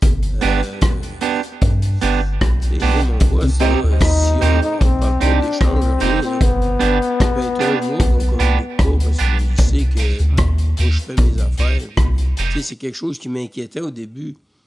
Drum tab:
HH |xxxxxxxxxxx-xxox|xxx-xxxxxxxxxxxx|xxxxxxxxxxx-xxxx|xxxxxxxxxxxxxxxx|
SD |----r-------r---|----r-------r---|----r-------r---|----r-------r---|
BD |o---o---o---o---|o---o---o---o---|o---o---o---o---|o---o---o---o---|